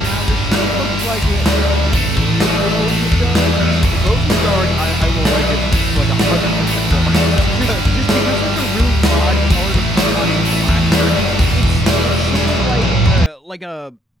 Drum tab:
HH |o---o---o---o---|o---o---o---o---|o---o---o---o---|o---o---o---o---|
SD |----o-------o---|----o-------o--o|----o-------o---|----o-------o--o|
T1 |----------------|----------------|----------------|----------------|
T2 |----------------|----------------|----------------|----------------|
FT |----------------|----------------|----------------|----------------|
BD |--o-------o-----|o-o-------o-----|o-o-------o-----|o-o-------o---o-|

HH |o---o---o---o---|o---o---o---o---|o---o-----------|
SD |----o-------o---|----o-------o--o|----o---oo------|
T1 |----------------|----------------|-----------o----|
T2 |----------------|----------------|------------o---|
FT |----------------|----------------|--------------oo|
BD |--o-------o-----|o-o-------o-----|o-o-------------|